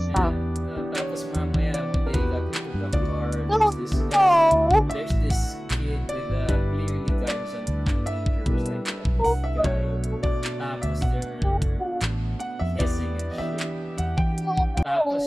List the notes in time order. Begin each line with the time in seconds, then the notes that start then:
Already playing: F2 A3 B3 D4 D5
0.16 E2 E3 B3 D4 G4 F#5, kick, closed hi-hat
0.56 closed hi-hat
0.75 E3 B3 D4 G4, muted fingered electric bass stroke
0.95 C#5, clap, closed hi-hat
1.35 E2, closed hi-hat
1.54 E3, kick
1.74 D5, closed hi-hat
1.94 kick
2.06 A#4
2.13 E2 E3 B3 D4 F#4 B4, kick, closed hi-hat
2.22 G4
2.53 clap, closed hi-hat
2.74 G2
2.93 D2 D3 A3 B3 E4 F4 F#4 D5, kick, closed hi-hat
3.01 F#4
3.32 closed hi-hat
3.72 closed hi-hat
3.91 D3 B3 E4 G4, muted fingered electric bass stroke, kick
4.00 A4
4.11 D5, clap, closed hi-hat
4.51 D2, closed hi-hat
4.71 D3, kick
4.90 E5, muted fingered electric bass stroke, closed hi-hat
5.10 A1, kick
5.30 F#5, kick, closed hi-hat
5.70 B1, clap, closed hi-hat
6.09 D5, closed hi-hat
6.29 G#1
6.48 G1 G3 D4 E4 A4 B4, kick, closed hi-hat
6.88 closed hi-hat
7.08 G3 D4 E4 B4, muted fingered electric bass stroke, kick
7.27 D5, clap, closed hi-hat
7.67 D2, closed hi-hat
7.87 G2, kick, clap
8.06 E5, closed hi-hat
8.26 kick
8.46 B2 G3 D4 E4 A#4, kick, closed hi-hat
8.54 B4
8.66 closed hi-hat
8.86 clap, closed hi-hat
9.05 B1, kick
9.24 C2 F#5, open hi-hat
9.44 E5
9.64 B1 B2 A3 B3 D4 C#5, kick, closed hi-hat
10.04 closed hi-hat
10.23 B2 A3 D4 D5, muted fingered electric bass stroke, kick
10.43 clap, closed hi-hat
10.82 D2 E5, closed hi-hat
11.01 B2 F#5, kick
11.22 muted fingered electric bass stroke, closed hi-hat
11.42 F#1, kick
11.62 kick, closed hi-hat
12.01 A1, clap, closed hi-hat
12.39 F#5, closed hi-hat
12.59 F2 E5
12.79 E2 E3 B3 G4 D5, kick, closed hi-hat
13.19 closed hi-hat
13.31 D#5
13.38 E3 B3 G4 D5 E5, muted fingered electric bass stroke
13.59 clap, closed hi-hat
13.98 E2 F#5, closed hi-hat
14.17 E3 G5, kick
14.38 closed hi-hat
14.57 kick
14.77 E2 E3 B3 F#4 D5 G5, kick, closed hi-hat